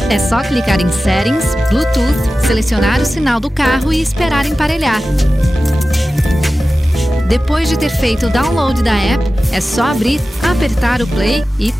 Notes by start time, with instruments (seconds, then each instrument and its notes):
0.00 transistor combo organ D4 G4 B4, clarinet D5, accordion D5 G5, bombo rim, cowbell, high conga, short guiro
0.18 upright bass G1, high conga, low conga, short guiro
0.35 upright bass D2, clarinet D5, accordion D5 G5, cowbell, long guiro
0.69 upright bass B1, transistor combo organ D4 G4 D5, clarinet G4, accordion B4 D5, bombo low, bombo rim, cowbell, high conga, low conga, short guiro
0.87 short guiro
1.05 upright bass A1, clarinet C5, accordion C5 E5, bombo low, cowbell, long guiro
1.39 transistor combo organ E4 A4 C5, bombo rim, cowbell, high conga, short guiro
1.57 upright bass A1, short guiro
1.74 upright bass E2, clarinet C5, accordion C5 E5, cowbell, long guiro
2.08 upright bass C2, transistor combo organ E4 A4 C5, bombo low, bombo rim, cowbell, high conga, short guiro
2.26 clarinet G4, accordion B4 D5, short guiro
2.42 upright bass G1, transistor combo organ D4 G4 B4, accordion B4 D5 G5, clarinet B4, bombo low, high conga, high timbale, long guiro
2.77 upright bass G1, transistor combo organ D4 G4 B4, accordion B4 D5 G5, clarinet B4, bombo low, high conga, high timbale, long guiro
2.95 upright bass G1, transistor combo organ D4 G4 B4, accordion B4 D5 G5, clarinet B4, bombo low, high conga, high timbale, long guiro
3.64 upright bass E2, transistor combo organ E4 G#4 B4, accordion B4 D5 E5, clarinet B4, bombo low, high conga, high timbale, long guiro
3.82 upright bass A1, bombo low, bombo rim, cowbell, long guiro
4.16 upright bass A1, transistor combo organ E4 A4 C5, accordion E5, bombo rim, cowbell, high conga, short guiro
4.34 bombo rim, high conga, short guiro
4.51 upright bass A1, accordion D5, bombo low, bombo rim, cowbell, long guiro
4.86 upright bass E2, transistor combo organ E4 A4 C5, bombo rim, cowbell, high conga, short guiro
5.03 accordion C5, bombo rim, short guiro
5.21 upright bass A1, accordion D5, bombo low, bombo rim, cowbell, long guiro
5.38 accordion C5, low conga
5.55 upright bass A1, transistor combo organ E4 A4 C5, bombo rim, cowbell, high conga, short guiro
5.73 accordion C5, bombo rim, high conga, short guiro
5.90 upright bass A1, bombo low, bombo rim, cowbell, long guiro
6.25 upright bass E2, transistor combo organ E4 A4 C5, bombo low, bombo rim, cowbell, high conga, low conga, short guiro
6.43 bombo rim, short guiro
6.60 upright bass E1, bombo low, bombo rim, cowbell, long guiro
6.94 upright bass E1, transistor combo organ E4 G#4 B4, bombo rim, cowbell, high conga, short guiro
7.08 accordion D#5
7.12 accordion E5, bombo rim, high conga, short guiro
7.29 upright bass E1, accordion G#4, bombo low, bombo rim, cowbell, long guiro
7.47 accordion E5
7.64 upright bass B1, transistor combo organ E4 G#4 B4, accordion G#4, bombo rim, cowbell, high conga, short guiro
7.77 accordion D#5
7.81 accordion E5, bombo rim, short guiro
7.99 upright bass E1, accordion G#4, bombo low, bombo rim, cowbell, long guiro
8.12 accordion D#5
8.16 accordion E5, low conga
8.34 upright bass E1, transistor combo organ E4 G#4 B4, accordion G#4, bombo rim, cowbell, high conga, short guiro
8.51 accordion G#4, bombo rim, high conga, short guiro
8.68 upright bass E1, bombo low, bombo rim, cowbell, high timbale, long guiro
8.92 low timbale
9.03 upright bass A1, transistor combo organ E4 G#4 B4, bombo low, bombo rim, cowbell, high conga, low conga, low timbale, short guiro
9.15 low timbale
9.21 bombo rim, short guiro
9.26 low timbale
9.38 upright bass D2, bombo low, bombo rim, cowbell, long guiro
9.72 upright bass D2, transistor combo organ D4 F4 A4, bombo rim, cowbell, high conga, short guiro
9.90 bombo rim, high conga, short guiro
10.07 upright bass D2, bombo low, bombo rim, cowbell, long guiro
10.42 upright bass A1, transistor combo organ D4 F4 C5, bombo low, bombo rim, cowbell, high conga, low timbale, short guiro
10.60 bombo rim, short guiro
10.77 upright bass D2, bombo low, bombo rim, cowbell, long guiro
10.95 low conga
11.11 upright bass D2, transistor combo organ D4 F4 A4, bombo rim, cowbell, high conga, short guiro
11.25 accordion C#5
11.29 accordion D5, bombo rim, high conga, short guiro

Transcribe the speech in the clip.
É só clicar em Settings, Bluetooth, selecionar o sinal do carro e esperar emparelhar. Depois de ter feito o download da app, é só abrir, apertar o play e